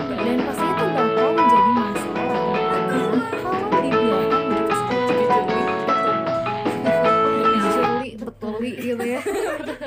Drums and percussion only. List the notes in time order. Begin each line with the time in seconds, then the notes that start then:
0.18 high bongo, high timbale, claves, maracas
0.38 high bongo, low bongo, low timbale, short guiro, maracas
0.58 high timbale, short guiro, maracas
0.77 high bongo, high timbale, long guiro, claves, maracas
0.97 high timbale, maracas
1.17 high bongo, low timbale, short guiro, maracas
1.36 short guiro, maracas
1.56 high bongo, high timbale, long guiro, claves, maracas
1.76 high timbale, maracas
1.95 high bongo, low bongo, high timbale, low timbale, short guiro, claves, maracas
2.15 short guiro, maracas
2.34 high bongo, high timbale, long guiro, maracas
2.54 high bongo, high timbale, claves, maracas
2.73 high bongo, low timbale, short guiro, maracas
2.93 high timbale, short guiro, maracas
3.13 high bongo, high timbale, long guiro, maracas
3.33 high bongo, claves
3.52 low bongo, short guiro, maracas
3.72 low bongo, low timbale, short guiro, maracas
3.91 high bongo, high timbale, long guiro, claves, maracas
4.11 high bongo, maracas
4.30 high bongo, high timbale, low timbale, short guiro, maracas
4.50 short guiro, maracas
4.70 high bongo, high timbale, long guiro, claves, maracas
4.90 high bongo, maracas
5.09 high bongo, low bongo, high timbale, low timbale, short guiro, claves, maracas
5.29 high bongo, short guiro, maracas
5.48 high bongo, high timbale, long guiro, maracas
5.67 high bongo, high timbale, claves, maracas
5.87 high bongo, low timbale, short guiro, maracas
6.07 high timbale, short guiro, maracas
6.26 high bongo, high timbale, long guiro, maracas
6.46 high bongo, high timbale, claves, maracas
6.65 high bongo, low bongo, high timbale, low timbale, short guiro, maracas
6.85 high bongo, short guiro, maracas
7.04 high bongo, high timbale, long guiro, claves, maracas
7.24 high bongo, maracas
7.43 high bongo, high timbale, low timbale, short guiro, maracas
7.63 short guiro, maracas
7.83 high bongo, high timbale, long guiro, claves, maracas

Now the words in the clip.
Dan pastinya itu bakal menjadi masalah ke depannya kalau dibiarkan begitu saja. jujur li betul banget. Demi Jujur li, betul li gitu ya.